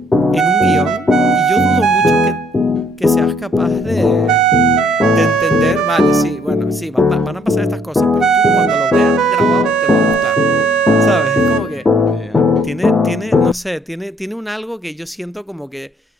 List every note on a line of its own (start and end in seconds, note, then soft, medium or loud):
0.12 0.32 B1 medium
0.12 0.32 B2 medium
0.12 0.32 D3 medium
0.12 0.32 B3 soft
0.12 0.32 C#4 soft
0.12 0.32 F#4 medium
0.37 0.82 F#5 medium
0.60 0.80 F#1 soft
0.60 0.81 F#2 soft
0.60 0.80 D3 soft
0.60 0.80 B3 soft
0.60 0.81 C#4 soft
0.60 0.81 F#4 soft
0.85 0.96 E5 medium
1.07 1.28 B1 medium
1.07 1.29 B2 medium
1.07 1.28 D3 medium
1.07 1.29 B3 soft
1.07 1.29 C#4 soft
1.07 1.29 F#4 medium
1.07 1.78 F#5 medium
1.56 1.77 F#1 soft
1.56 1.77 F#2 soft
1.56 1.77 D3 soft
1.56 1.77 B3 soft
1.56 1.77 C#4 soft
1.56 1.77 F#4 soft
1.82 2.27 G#5 medium
2.04 2.26 E2 medium
2.04 2.26 E3 medium
2.04 2.26 G#3 soft
2.04 2.26 B3 soft
2.04 2.26 G#4 medium
2.54 2.75 B1 soft
2.54 2.75 B2 soft
2.54 2.75 E3 soft
2.54 2.75 G#3 soft
2.54 2.75 B3 soft
2.54 2.75 G#4 soft
3.03 3.25 E2 medium
3.03 3.24 E3 medium
3.03 3.24 G#3 soft
3.03 3.25 B3 soft
3.03 3.25 G#4 medium
3.52 3.74 B1 soft
3.52 3.74 B2 soft
3.52 3.74 E3 soft
3.52 3.74 G#3 soft
3.52 3.74 B3 soft
3.52 3.74 G#4 soft
3.84 3.91 F#1 soft
3.90 3.97 G1 soft
3.97 4.03 G#1 soft
4.03 4.24 A1 medium
4.03 4.24 A2 medium
4.03 4.24 E3 medium
4.03 4.24 A3 soft
4.03 4.24 B3 soft
4.03 4.24 A4 medium
4.29 4.79 F#5 medium
4.52 4.73 E1 soft
4.52 4.73 E2 soft
4.52 4.72 E3 soft
4.52 4.73 A3 soft
4.52 4.73 B3 soft
4.52 4.73 A4 soft
4.77 5.02 E5 medium
5.00 5.22 A1 medium
5.00 5.22 A2 medium
5.00 5.21 E3 medium
5.00 5.22 A3 soft
5.00 5.21 B3 soft
5.00 5.22 A4 medium
5.00 5.71 C#5 medium
5.50 5.71 E1 soft
5.50 5.71 E2 soft
5.50 5.71 E3 soft
5.50 5.71 A3 soft
5.50 5.71 B3 soft
5.50 5.71 A4 soft
5.75 6.21 D5 medium
5.98 6.20 D2 medium
5.98 6.20 D3 medium
5.98 6.20 F#3 medium
5.98 6.20 A3 soft
5.98 6.20 D4 soft
5.98 6.20 A4 medium
6.47 6.69 A1 soft
6.47 6.69 A2 soft
6.47 6.69 F#3 soft
6.47 6.69 A3 soft
6.47 6.69 D4 soft
6.47 6.69 A4 soft
6.97 7.18 D2 medium
6.97 7.18 D3 medium
6.97 7.18 F#3 medium
6.97 7.18 A3 medium
6.97 7.18 D4 soft
6.97 7.18 A4 medium
7.47 7.67 A1 soft
7.47 7.67 A2 soft
7.47 7.67 F#3 soft
7.47 7.67 A3 soft
7.47 7.68 D4 soft
7.47 7.68 A4 soft
7.95 8.16 E2 medium
7.95 8.16 E3 medium
7.95 8.16 G#3 soft
7.95 8.16 B3 medium
7.95 8.16 G#4 medium
8.21 8.65 F#5 medium
8.44 8.64 B1 soft
8.44 8.64 B2 soft
8.44 8.64 E3 soft
8.44 8.64 G#3 soft
8.44 8.64 B3 soft
8.44 8.64 G#4 soft
8.68 8.90 E5 medium
8.91 9.12 E2 medium
8.91 9.12 E3 medium
8.91 9.12 G#3 soft
8.91 9.12 B3 soft
8.91 9.12 G#4 medium
8.91 9.17 C#5 medium
9.17 9.62 B4 medium
9.39 9.60 B1 soft
9.39 9.60 B2 soft
9.39 9.60 E3 soft
9.39 9.60 G#3 soft
9.39 9.60 B3 soft
9.39 9.60 G#4 soft
9.65 11.57 C#5 medium
9.88 10.09 A1 medium
9.88 10.09 A2 medium
9.88 10.09 E3 medium
9.88 10.09 B3 soft
9.88 10.09 C#4 soft
9.88 10.09 A4 medium
10.36 10.57 E1 soft
10.36 10.57 E2 soft
10.36 10.57 E3 soft
10.36 10.57 B3 soft
10.36 10.58 C#4 soft
10.36 10.58 A4 soft
10.86 11.07 A1 medium
10.86 11.07 A2 medium
10.86 11.07 E3 soft
10.86 11.07 B3 soft
10.86 11.07 C#4 soft
10.86 11.07 A4 medium
11.36 11.57 E1 soft
11.36 11.57 E2 soft
11.36 11.57 E3 soft
11.36 11.57 B3 soft
11.36 11.57 C#4 soft
11.36 11.57 A4 soft
11.85 12.06 A1 medium
11.85 12.06 A2 medium
11.85 12.06 E3 medium
11.85 12.06 B3 medium
11.85 12.06 C4 medium
11.85 12.06 A4 medium
12.34 12.55 E1 medium
12.34 12.55 E2 medium
12.34 12.55 E3 medium
12.34 12.55 B3 medium
12.34 12.55 C4 medium
12.34 12.56 A4 medium
12.83 13.04 A1 medium
12.83 13.04 A2 medium
12.83 13.04 E3 medium
12.83 13.04 B3 medium
12.83 13.04 C4 medium
12.83 13.04 A4 medium
13.32 13.52 E1 medium
13.32 13.52 E2 medium
13.32 13.52 E3 medium
13.32 13.52 B3 medium
13.32 13.52 C4 medium
13.32 13.52 A4 medium